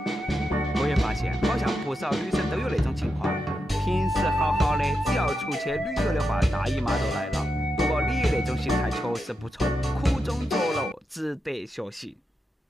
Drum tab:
HH |----------------|x-x-xxxxx-xxxxox|x-x-xxxxx-xxxxox|
SD |oo-oo-oo-oo-----|----r-------r---|----r--r----r---|
FT |------------oooo|----------------|----------------|
BD |----o-------o---|----o-------o---|----o-------o---|